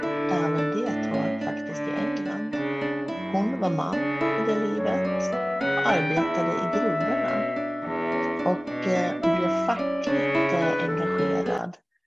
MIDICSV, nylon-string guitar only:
0, 0, Header, 1, 2, 480
1, 0, Start_track
1, 0, Tempo, 558659
1, 16, Time_signature, 11, 3, 24, 8
1, 9948, End_track
2, 0, Start_track
2, 0, Title_t, "Nylon-string guitar"
2, 0, Program_c, 0, 24
2, 23, Note_on_c, 0, 64, 70
2, 380, Note_off_c, 0, 64, 0
2, 499, Note_on_c, 0, 62, 62
2, 678, Note_off_c, 0, 62, 0
2, 739, Note_on_c, 0, 62, 66
2, 918, Note_off_c, 0, 62, 0
2, 978, Note_on_c, 0, 61, 66
2, 1158, Note_off_c, 0, 61, 0
2, 1212, Note_on_c, 0, 62, 61
2, 1573, Note_off_c, 0, 62, 0
2, 1694, Note_on_c, 0, 61, 54
2, 1875, Note_off_c, 0, 61, 0
2, 1937, Note_on_c, 0, 62, 61
2, 2117, Note_off_c, 0, 62, 0
2, 2173, Note_on_c, 0, 62, 73
2, 2354, Note_off_c, 0, 62, 0
2, 2417, Note_on_c, 0, 62, 64
2, 2596, Note_off_c, 0, 62, 0
2, 2648, Note_on_c, 0, 64, 73
2, 3010, Note_off_c, 0, 64, 0
2, 3131, Note_on_c, 0, 61, 60
2, 3313, Note_off_c, 0, 61, 0
2, 3372, Note_on_c, 0, 62, 70
2, 3553, Note_off_c, 0, 62, 0
2, 3615, Note_on_c, 0, 64, 66
2, 3795, Note_off_c, 0, 64, 0
2, 3854, Note_on_c, 0, 62, 54
2, 4213, Note_off_c, 0, 62, 0
2, 4335, Note_on_c, 0, 61, 57
2, 4515, Note_off_c, 0, 61, 0
2, 4574, Note_on_c, 0, 59, 62
2, 4754, Note_off_c, 0, 59, 0
2, 4818, Note_on_c, 0, 61, 70
2, 4997, Note_off_c, 0, 61, 0
2, 5060, Note_on_c, 0, 62, 59
2, 5237, Note_off_c, 0, 62, 0
2, 5297, Note_on_c, 0, 64, 71
2, 5655, Note_off_c, 0, 64, 0
2, 5781, Note_on_c, 0, 62, 59
2, 5958, Note_off_c, 0, 62, 0
2, 6018, Note_on_c, 0, 62, 65
2, 6196, Note_off_c, 0, 62, 0
2, 6256, Note_on_c, 0, 61, 61
2, 6435, Note_off_c, 0, 61, 0
2, 6498, Note_on_c, 0, 62, 59
2, 6855, Note_off_c, 0, 62, 0
2, 6975, Note_on_c, 0, 61, 57
2, 7154, Note_off_c, 0, 61, 0
2, 7209, Note_on_c, 0, 62, 66
2, 7390, Note_off_c, 0, 62, 0
2, 7449, Note_on_c, 0, 62, 67
2, 7630, Note_off_c, 0, 62, 0
2, 7693, Note_on_c, 0, 62, 66
2, 7873, Note_off_c, 0, 62, 0
2, 7933, Note_on_c, 0, 64, 76
2, 8292, Note_off_c, 0, 64, 0
2, 8410, Note_on_c, 0, 61, 57
2, 8590, Note_off_c, 0, 61, 0
2, 8648, Note_on_c, 0, 62, 70
2, 8829, Note_off_c, 0, 62, 0
2, 8889, Note_on_c, 0, 64, 67
2, 9070, Note_off_c, 0, 64, 0
2, 9124, Note_on_c, 0, 62, 58
2, 9486, Note_off_c, 0, 62, 0
2, 9609, Note_on_c, 0, 61, 59
2, 9790, Note_off_c, 0, 61, 0
2, 9845, Note_on_c, 0, 59, 68
2, 9948, Note_off_c, 0, 59, 0
2, 9948, End_track
0, 0, End_of_file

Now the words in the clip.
även det var faktiskt i England. Hon var man i det livet och arbetade i gruvorna och eh, blev fackligt eh, engagerad